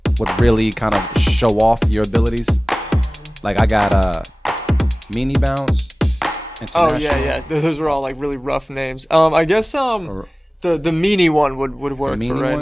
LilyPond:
\new DrumStaff \with { instrumentName = "Drums" } \drummode { \time 4/4 \tempo 4 = 136 <hh bd>16 hh16 <hc hh>16 <hh bd>16 hh16 hh16 hh8 <hc hh>16 hh16 bd16 <hh bd>16 hh16 hh16 hh8 | <hh bd>16 hh16 hh16 <hh bd>16 hh16 hh16 <hh bd>8 <hc hh>16 hh16 bd16 hh16 hh16 hh16 hh8 | <hh bd>16 hh16 <hc hh>16 <hh bd>16 hh16 hh16 hh8 <hc hh>16 hh16 bd16 <hh bd>16 hh16 hh16 hh8 | <hh bd>16 hh16 hh16 <hh bd>16 hh16 hh16 <hho bd>8 <hc hh>16 hh8 hh16 hh16 hh16 hh8 |
<hc sn tomfh>4 r4 r4 r4 | r4 r4 r4 r4 | }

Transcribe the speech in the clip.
would really kind of show off your abilities? Um, Like I got uh, Meanie Bounce. Oh yeah, yeah. Those were all like really rough names. Um, I guess um Or- the the meanie one would would work for right one?